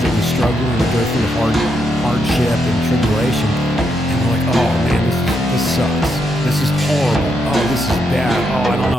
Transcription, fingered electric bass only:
X:1
M:4/4
L:1/8
Q:1/4=80
K:Dm
V:1 name="Fingered electric bass" clef=bass
E,,, D,,, E,,, D,,,3 E,,,2 | D,,,2 F,,,2 E,,, F,,, C,, E,,, | G,,,3 D,,, C,, F,,, G,,,2 |]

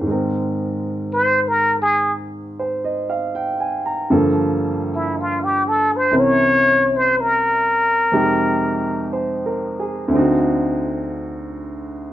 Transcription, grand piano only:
X:1
M:4/4
L:1/16
Q:"Swing" 1/4=59
K:Ab
V:1 name="Grand piano"
B z8 z c e f g a b | z16 | z4 (3c2 B2 A2- A z6 z |]
V:2 name="Grand piano" clef=bass
[A,,E,A,CB]16 | [G,,=D,F,B,=A]8 [C,,C,=E,_DB]8 | [F,,C,A,EG]8 [=D,,=D,CE^F]8 |]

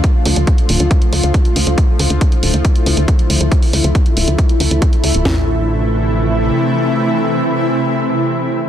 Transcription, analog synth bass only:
X:1
M:4/4
L:1/16
Q:1/4=138
K:Am
V:1 name="Analog synth bass" clef=bass
z2 D,, D,, z2 D,,, D,, z2 D,, D,, z2 D,, D,, | z2 D,, D,, z2 D,,, D,, z2 D,, D,, z2 D,, D,, | z2 D,, D,, z2 D,,, D,, z2 D,, D,, z2 D,, D,,, | A,,,12 z4 |
z16 |]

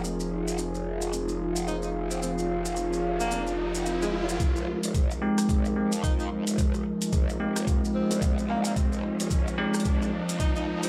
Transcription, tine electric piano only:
X:1
M:4/4
L:1/8
Q:"Swing 16ths" 1/4=110
K:Fm
V:1 name="Tine electric piano"
z8 | z8 | z3 [A,CEG]2 [A,CEG] z2 | z3 [A,CEG]4- [A,CEG]- |
[A,CEG]3 [A,CEG]2 z3 |]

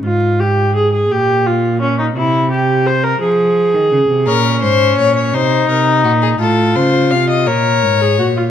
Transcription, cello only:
X:1
M:6/8
L:1/16
Q:3/8=57
K:Bbm
V:1 name="Cello" clef=bass
A,,6 B,,6 | C,6 F,3 E, D, C, | B,,2 A,,2 B,,2 C,2 C,2 B,,2 | =A,,2 D,2 C,2 B,,2 _A,,2 B,,2 |]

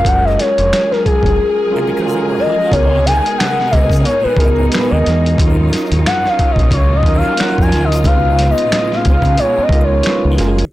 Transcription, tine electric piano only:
X:1
M:4/4
L:1/8
Q:"Swing 16ths" 1/4=90
K:Dbmix
V:1 name="Tine electric piano"
[A,DFGB]3 z2 [A,DFGB] [A,DFG=AB]2 | [A,CEGB]4 z [A,CEGA] [A,CEGB]2 | [G,DEFAB]4 z [G,DEFB] [G,DEFB]2 | [A,DEFc]4 z [A,DEFB] [A,DEFc] [A,DFGB] |]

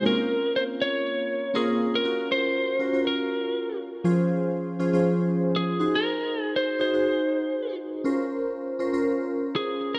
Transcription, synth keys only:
X:1
M:4/4
L:1/16
Q:"Swing 16ths" 1/4=120
K:Gblyd
V:1 name="Synth keys"
[B,CDFB]6- [B,CDFB] z4 z [B,CDFB]3 z | [DFGB]4- [DFGB] z [DFGB] [DFGB]6- [DFGB] z2 | [F,DFAc]4- [F,DFAc] z [F,DFAc] [F,DFAc]6- [F,DFAc] [EGAc]2- | [EGAc]4- [EGAc] z [EGAc] [EGAc]6- [EGAc] z2 |
[DFBc]4- [DFBc] z [DFBc] [DFBc]6- [DFBc] z2 |]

